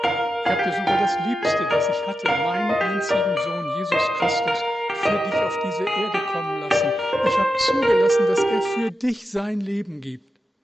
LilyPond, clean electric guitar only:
\new Staff \with { instrumentName = "Clean electric guitar" } { \time 4/4 \key f \dorian \tempo 4 = 108 bes'8. aes'16 g'8 f'4 aes'8 bes'4 | bes'8 f'8 g'8 bes'8 d''4 c''8 bes'8 | bes'8. g'16 g'8 bes'4 aes'8 g'4 | g'8 bes'8 c''8 c''8 bes'8 g'8 bes'8 g'8 | }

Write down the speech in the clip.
Ich habe dir sogar das Liebste, das ich hatte, meinen einzigen Sohn Jesus Christus, für dich auf diese Erde kommen lassen. Ich habe zugelassen, dass er für dich sein Leben gibt.